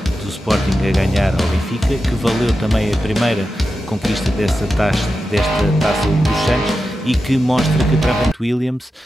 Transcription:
0.06 kick, open hi-hat
0.50 C1, snare, open hi-hat
0.72 C1, kick
0.94 C1, kick, open hi-hat
1.16 C1, kick
1.38 D#1, snare, open hi-hat
1.61 muted picked electric bass stroke
1.82 G#1, kick, open hi-hat
2.04 G#1, kick
2.26 G#1, snare, open hi-hat
2.49 G#1, kick
2.71 G#1, kick, open hi-hat
2.93 G#1, kick
3.15 snare, open hi-hat
3.60 kick, open hi-hat
4.03 G#1, snare, open hi-hat
4.26 G#1, kick
4.48 G#1, kick, open hi-hat
4.70 G#1, kick
4.91 A#1, snare, open hi-hat
5.15 muted picked electric bass stroke
5.37 G#1 G#2 D#3 G#3, kick, open hi-hat
5.59 G#1 G#2 D#3, kick
5.80 G#1 G#2 D#3 G#3, snare, open hi-hat
6.03 G#1 G#2 D#3, kick
6.25 G#1 G#2 D#3 G#3, kick, open hi-hat
6.46 G#1 G#2 D#3 G#3, kick
6.68 snare, open hi-hat
7.13 kick, open hi-hat
7.58 G#1 G#2 D#3, snare, open hi-hat
7.80 G#1 G#2 D#3, kick
8.03 G#1 G#2 D#3 G#3, kick, open hi-hat
8.25 G#1 G#2 D#3, kick

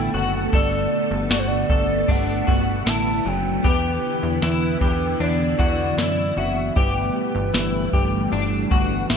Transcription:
Already playing: D3 A3 B3 E4 A4 G5
0.14 F#1 F#4 F#5
0.53 G1 A4 D5, kick, ride
1.11 G1
1.30 G1 F#4 D5, snare, ride, tambourine
1.39 C5
1.47 D5
1.69 G1 A4, kick
2.08 G1 D4 F#5, kick, ride
2.47 G1 F#4, kick
2.86 A1 E4 A5, snare, ride, tambourine
3.25 F#1 F#3 G5
3.64 E2 D3 E3 E4 G4 B4, kick, ride
4.23 E2
4.42 E2 E4 B4, snare, ride, tambourine
4.81 E2 G4, kick
5.20 E2 D4 D5, ride
5.59 E2 F#4, kick
5.98 F#2 E4, snare, ride, tambourine
6.37 F#1 F#4 E5
6.76 G1 E3 G3 A3 G4 B4, kick, ride
7.35 G1
7.54 G1 E4, snare, ride, tambourine
7.93 G1 G4, kick
8.32 G1 D4, ride
8.71 G1 F#4, kick
9.10 A1 E4, snare, ride, tambourine

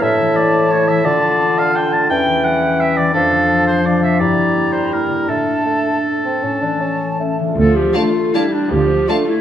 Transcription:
Already playing: E4
0.01 A2 E5 A5
0.19 E3
0.36 A3 D5
0.54 E4
0.71 A3 C#5
0.88 E3 E5
1.05 D3 F4 D5
1.22 A3
1.40 D4
1.58 A4 F5
1.75 D4 G5
1.93 A3 A5
2.10 E2 E3 C#4 G5
2.27 E3
2.45 G3 F#5
2.63 E4
2.80 G3 E5
2.97 E3 D5
3.13 F2 F3 D4 A4 F5
3.31 D3
3.49 F3
3.67 A4 C5
3.85 F3 D4 D5 F5
4.03 D3 E5
4.19 G2 G3 E4 D5 A#5
4.36 D3
4.54 A#3
4.72 A#4 C5
4.92 A#3 E4 A#4 A#5
5.10 D3
5.28 A2 A3 D4 A4 A5
5.47 A3
5.66 A3 D4
5.86 A4
6.06 D4
6.25 A3 C4
6.42 A2 C#4 A5
6.61 E3 D4
6.81 C#4
7.00 A4
7.20 A3 C#4
7.39 D3 E3
7.43 D4
7.48 F4
7.52 A4
7.56 D2 F3 A4
7.76 G4
7.94 A3 D4 F4 D5 F5 A5
8.34 G3 A3 D4 E4 D5 F5 A5
8.53 D4
8.71 D2 F3 G4
9.08 A3 D4 F4 D5 F5 A5
9.29 E4

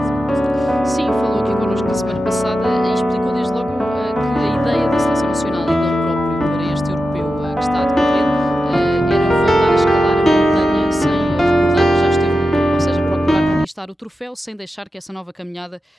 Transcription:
Already playing: D2 A2 B3 D4
0.04 A4
0.29 C#4 F#4
0.57 D5
0.68 B3
0.83 F#4
1.08 A3 A4
1.34 A2
1.46 G3
1.61 F#4
1.86 B1 F#3
2.13 F#2
2.26 A3
2.40 D5
2.64 B3 A4
2.90 E5
3.17 A4
3.43 D5
3.67 F#2
3.80 A3
3.93 A4
4.16 D2 B3
4.36 D4
4.43 A2
4.55 C#4
4.68 D5
4.73 E4
4.92 D4 A4
5.19 F#5
5.45 A4
5.68 E2 E4
5.92 A4
6.16 G5 B5
6.41 G1 D4
6.66 D2
6.92 D5
7.18 A4
7.44 G5
7.57 B3
7.73 A4
7.78 C#4
7.97 D4 D5
8.25 D2
8.51 A4
8.73 F1 F4
9.01 C2
9.11 G4
9.24 D#5
9.30 A#4
9.48 A4
9.68 F4
9.76 G5
9.87 G4
10.02 A4
10.26 D#4 D#5
10.53 C2
10.77 A4
11.02 F1 D4
11.29 F2
11.39 F4
11.53 D5
11.77 G4 A#4
12.02 G5
12.29 A#4
12.53 D4 D5
12.78 F2
13.04 A#4
13.28 G#1 D#4
13.56 D#2

